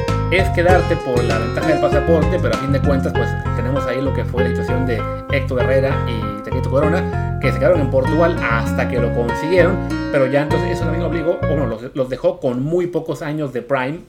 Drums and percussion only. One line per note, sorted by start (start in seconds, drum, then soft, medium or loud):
0.08 snare loud
0.08 clap medium
0.08 shaker medium
0.39 kick medium
0.39 shaker medium
0.53 shaker soft
0.68 kick loud
0.68 shaker medium
0.84 snare soft
1.00 shaker soft
1.30 snare loud
1.30 clap medium
1.30 shaker medium
1.62 shaker medium
1.76 shaker soft
1.92 kick medium
1.92 shaker medium
2.22 kick medium
2.22 clap medium
2.22 shaker medium
2.38 shaker soft
2.53 snare loud
2.53 clap medium
2.53 shaker medium
2.84 kick medium
2.84 shaker soft
2.99 shaker soft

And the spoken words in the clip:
Es quedarte por la ventaja del pasaporte, pero a fin de cuentas, pues tenemos ahí lo que fue la situación de Héctor Herrera y Tequito Corona, que se quedaron en Portugal hasta que lo consiguieron, pero ya entonces eso también obligó, bueno, los, dejó con muy pocos años de Prime,